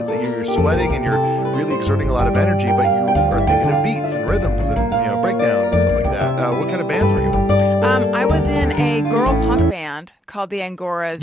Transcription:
0.00 0.31 A#2 medium
0.00 0.88 A#2 medium
0.08 0.88 A#3 medium
0.08 0.24 A4 medium
0.24 0.55 A#4 medium
0.48 0.86 G4 medium
0.56 0.71 F2 medium
0.56 0.88 F3 medium
0.56 0.79 A4 medium
0.74 0.87 B1 medium
0.79 0.89 A#4 medium
0.87 0.97 C2 medium
0.87 1.85 C3 medium
0.87 1.45 G4 medium
1.06 1.60 C3 medium
1.12 1.44 A4 medium
1.23 2.17 E4 soft
1.38 2.17 G3 medium
1.45 1.53 B4 medium
1.53 1.69 C5 medium
1.70 2.18 C5 medium
1.86 2.00 G2 medium
1.86 2.17 C3 medium
2.02 2.16 G#1 medium
2.19 2.26 G1 medium
2.19 3.47 G3 medium
2.19 2.66 G5 soft
2.35 2.89 G2 medium
2.35 2.99 D5 medium
2.67 3.45 A#4 medium
2.67 2.77 G5 medium
2.78 2.83 G5 medium
2.84 3.07 F5 medium
3.08 3.15 G5 medium
3.15 3.28 D2 medium
3.15 3.31 F3 medium
3.15 3.47 F5 medium
3.31 3.45 G1 medium
3.31 3.47 E3 medium
3.40 3.47 E5 medium
3.47 3.54 D2 medium
3.47 4.42 D3 medium
3.47 3.95 F4 soft
3.47 4.75 A4 soft
3.47 3.64 D5 soft
3.47 3.71 G5 medium
3.64 4.17 D3 medium
3.64 4.03 D5 soft
3.71 4.36 F5 medium
3.96 4.74 F4 medium
4.04 4.11 E5 medium
4.12 4.27 D5 medium
4.28 4.42 F1 medium
4.28 4.76 D5 medium
4.44 4.58 G1 medium
4.44 4.60 D3 medium
4.59 4.74 A1 medium
4.59 4.75 C#3 medium
4.76 4.83 A#1 medium
4.76 5.87 A#3 medium
4.76 4.91 F5 soft
4.92 5.46 A#2 medium
4.92 5.56 F5 medium
5.10 5.62 A#4 soft
5.23 5.71 F4 medium
5.23 5.39 C#5 medium
5.39 5.71 D5 medium
5.63 6.04 A#4 medium
5.72 5.86 F2 medium
5.72 5.88 A3 medium
5.72 6.04 D5 medium
5.88 6.02 A#1 medium
5.88 6.04 A#3 medium
6.04 6.11 C2 medium
6.04 7.31 C3 medium
6.04 6.51 G4 soft
6.20 6.75 C3 medium
6.20 6.68 E5 medium
6.37 7.31 E4 soft
6.52 7.00 G3 medium
6.52 7.00 B4 medium
6.68 6.92 C5 medium
6.92 7.33 A4 medium
7.01 7.14 G2 medium
7.01 7.31 G3 medium
7.01 7.33 B4 medium
7.17 7.30 C2 medium
7.33 7.40 G1 medium
7.33 8.60 G3 medium
7.33 7.48 D5 soft
7.49 8.03 G2 medium
7.49 7.81 D5 loud
7.81 8.46 A#3 medium
7.81 8.53 A4 medium
8.21 8.30 A#4 medium
8.29 8.43 D2 medium
8.29 8.60 D3 medium
8.29 8.62 G4 medium
8.45 8.59 C#2 medium
8.45 8.61 A#3 soft
8.55 8.72 A4 medium
8.61 8.68 D2 loud
8.61 9.26 D3 medium
8.72 8.84 A#4 medium
8.78 9.18 D3 medium
8.84 9.25 A4 medium
8.95 9.25 D4 soft
9.05 9.16 F4 medium
9.10 9.24 A3 medium
9.16 9.26 G4 medium
9.26 9.53 A1 loud
9.26 9.71 A2 medium
9.26 9.71 A3 soft
9.26 9.59 C#4 medium
9.26 9.71 E4 soft
9.26 9.56 A4 medium
9.57 9.71 E2 medium
9.57 9.71 C#4 soft
9.57 9.71 E5 medium

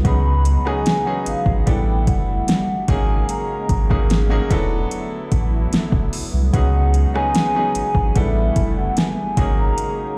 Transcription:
0.00 1.63 F#3 medium
0.00 2.85 B3 medium
0.04 0.58 C#2 loud
0.04 1.66 C#3 medium
0.04 0.58 F#3 medium
0.04 1.66 G#3 medium
0.04 0.58 B3 medium
0.04 0.58 C#4 medium
0.04 1.66 D#4 medium
0.04 0.59 D#4 medium
0.04 0.59 G#4 medium
0.04 0.69 B5 loud
0.04 kick loud
0.04 closed hi-hat medium
0.45 closed hi-hat medium
0.65 1.01 F#3 medium
0.65 1.01 B3 medium
0.65 1.01 C#4 medium
0.65 1.02 D#4 medium
0.65 1.02 G#4 medium
0.65 1.27 G#5 loud
0.65 cross-stick medium
0.86 snare loud
0.86 closed hi-hat medium
1.06 1.67 F#3 medium
1.06 1.65 B3 medium
1.06 1.67 C#4 medium
1.06 1.67 D#4 medium
1.06 1.68 G#4 medium
1.26 1.35 G#1 soft
1.26 1.65 F5 medium
1.26 closed hi-hat medium
1.46 1.64 G#1 loud
1.46 kick medium
1.66 2.09 A1 loud
1.66 2.87 D3 medium
1.66 2.73 G3 medium
1.66 2.87 G3 medium
1.66 2.87 A3 medium
1.66 2.74 B3 medium
1.66 2.74 D4 medium
1.66 2.87 E4 medium
1.66 2.74 E4 medium
1.66 2.74 A4 medium
1.66 2.10 G5 loud
1.66 kick medium
1.66 closed hi-hat medium
2.07 2.43 F#1 loud
2.07 2.92 F#5 loud
2.07 kick loud
2.07 closed hi-hat medium
2.48 snare loud
2.48 closed hi-hat medium
2.88 3.24 G#1 loud
2.88 4.49 C#3 medium
2.88 3.77 F#3 medium
2.88 8.12 F#3 medium
2.88 4.49 G#3 medium
2.88 3.77 A#3 medium
2.88 4.49 A#3 medium
2.88 3.78 C#4 medium
2.88 4.49 D#4 medium
2.88 3.78 D#4 medium
2.88 3.78 G#4 medium
2.88 3.32 G#5 loud
2.88 kick loud
2.88 closed hi-hat medium
3.29 4.11 A#5 loud
3.29 closed hi-hat medium
3.69 4.40 G#1 loud
3.69 kick medium
3.69 closed hi-hat medium
3.89 4.25 F#3 medium
3.89 4.26 A#3 medium
3.89 4.26 C#4 medium
3.89 4.26 D#4 medium
3.89 4.26 G#4 medium
3.89 kick loud
3.89 cross-stick medium
4.10 snare loud
4.10 closed hi-hat medium
4.30 4.49 F#3 loud
4.30 4.51 A#3 medium
4.30 4.51 C#4 medium
4.30 4.51 D#4 medium
4.30 4.51 G#4 loud
4.50 4.86 E1 loud
4.50 6.51 D3 medium
4.50 5.93 F#3 loud
4.50 6.51 A3 medium
4.50 5.93 B3 loud
4.50 8.12 B3 medium
4.50 5.93 D4 medium
4.50 6.51 E4 medium
4.50 5.93 E4 medium
4.50 5.93 A4 loud
4.50 kick loud
4.50 closed hi-hat medium
4.91 closed hi-hat medium
5.32 5.67 A1 medium
5.32 kick medium
5.32 closed hi-hat medium
5.73 5.81 F#1 soft
5.73 snare loud
5.73 closed hi-hat medium
5.92 6.10 F#1 loud
5.92 kick medium
6.13 open hi-hat medium
6.34 6.51 C2 loud
6.53 7.06 C#2 loud
6.53 8.14 C#3 medium
6.53 7.07 F#3 medium
6.53 8.14 G#3 medium
6.53 7.07 B3 medium
6.53 7.07 C#4 medium
6.53 8.14 D#4 medium
6.53 7.07 D#4 medium
6.53 7.07 G#4 medium
6.53 7.11 F#5 loud
6.53 kick loud
6.53 closed hi-hat medium
6.94 closed hi-hat medium
7.14 7.50 F#3 medium
7.14 7.50 B3 medium
7.14 7.50 C#4 medium
7.14 7.50 D#4 medium
7.14 7.50 G#4 medium
7.14 8.18 G#5 loud
7.14 cross-stick medium
7.35 snare loud
7.35 closed hi-hat medium
7.55 8.16 F#3 medium
7.55 8.14 B3 medium
7.55 8.16 C#4 medium
7.55 8.16 D#4 medium
7.55 8.16 G#4 medium
7.75 7.83 G#1 soft
7.75 closed hi-hat medium
7.95 8.13 G#1 medium
7.95 kick medium
8.15 8.51 A1 loud
8.15 9.36 D3 medium
8.15 9.22 G3 medium
8.15 9.36 G3 medium
8.15 9.36 A3 medium
8.15 9.36 B3 medium
8.15 9.22 B3 medium
8.15 9.23 D4 medium
8.15 9.36 E4 medium
8.15 9.23 E4 medium
8.15 9.23 A4 medium
8.15 8.77 E5 loud
8.15 kick medium
8.15 closed hi-hat medium
8.56 8.91 F#1 medium
8.56 kick medium
8.56 closed hi-hat medium
8.77 8.96 F#5 medium
8.97 9.54 G#5 loud
8.97 snare loud
8.97 closed hi-hat medium
9.37 9.73 G#1 loud
9.37 10.17 C#3 medium
9.37 10.17 F#3 medium
9.37 10.17 G#3 medium
9.37 10.17 A#3 medium
9.37 10.17 C#4 medium
9.37 10.17 D#4 medium
9.37 10.17 G#4 medium
9.37 kick loud
9.37 closed hi-hat medium
9.59 10.15 A#5 loud
9.78 closed hi-hat medium

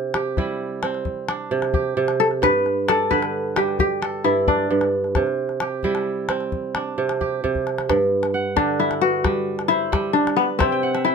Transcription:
0.00 1.50 C3 medium
0.14 1.56 G4 medium
0.14 calabash click medium
0.37 2.47 G3 medium
0.37 1.95 E4 medium
0.37 calabash thump medium
0.37 calabash click soft
0.83 2.63 C4 medium
0.83 calabash click medium
0.94 calabash click soft
1.05 calabash thump medium
1.28 2.96 D4 medium
1.28 calabash click medium
1.51 1.96 C3 medium
1.62 calabash click soft
1.74 3.15 G4 medium
1.74 calabash thump medium
1.97 2.47 C3 medium
2.08 calabash click soft
2.20 2.26 A4 medium
2.31 calabash click soft
2.42 4.23 G2 medium
2.42 3.10 B4 loud
2.42 calabash thump medium
2.42 calabash click medium
2.66 calabash click soft
2.88 4.21 A4 medium
2.88 3.99 D5 medium
2.88 calabash click medium
3.10 5.20 D3 medium
3.10 4.34 B4 medium
3.10 calabash thump medium
3.10 calabash click soft
3.23 calabash click soft
3.56 5.20 G3 medium
3.56 3.79 G4 medium
3.56 calabash click medium
3.68 calabash click soft
3.79 5.21 G4 medium
3.79 calabash thump medium
4.02 5.33 A4 medium
4.02 calabash click medium
4.24 4.69 G2 medium
4.24 5.81 E4 medium
4.47 6.16 D4 medium
4.47 5.58 D5 medium
4.47 calabash thump medium
4.71 5.20 G2 medium
4.81 calabash click soft
5.04 calabash click soft
5.15 6.97 C3 medium
5.15 calabash thump medium
5.15 calabash click medium
5.27 calabash click soft
5.49 calabash click soft
5.60 7.03 G4 medium
5.60 calabash click medium
5.83 7.93 G3 medium
5.83 7.41 E4 medium
5.83 calabash thump medium
5.95 calabash click soft
6.29 8.09 C4 medium
6.29 calabash click medium
6.40 calabash click soft
6.52 calabash thump medium
6.75 8.43 D4 medium
6.75 calabash click medium
6.98 7.43 C3 medium
7.09 calabash click soft
7.21 8.40 G4 medium
7.21 calabash thump medium
7.44 7.93 C3 medium
7.44 calabash thump soft
7.55 calabash thump soft
7.67 calabash click soft
7.78 calabash click soft
7.89 10.23 G2 medium
7.89 calabash thump medium
7.89 calabash click medium
8.23 calabash click soft
8.34 9.30 F#5 medium
8.56 10.65 D3 medium
8.56 10.13 D4 medium
8.56 calabash thump medium
8.56 calabash click medium
8.80 9.68 E4 medium
8.91 calabash click soft
9.01 10.48 F#4 loud
9.01 9.76 B4 medium
9.01 calabash click soft
9.24 9.91 G3 medium
9.24 calabash thump medium
9.24 calabash click medium
9.59 calabash click medium
9.68 11.04 E4 loud
9.68 10.44 C5 medium
9.68 calabash click soft
9.92 10.65 G3 medium
9.92 calabash thump medium
9.92 calabash click medium
10.13 11.14 D4 medium
10.27 calabash click medium
10.36 10.43 B3 medium
10.36 11.14 B4 medium
10.59 11.14 C3 medium
10.59 11.14 C4 medium
10.59 10.94 E5 medium
10.59 calabash thump medium
10.59 calabash click medium
10.72 11.05 G5 medium
10.83 11.12 F#5 medium
10.94 11.14 E5 medium
10.94 calabash click medium
11.05 11.14 E4 medium
11.05 11.14 G5 medium

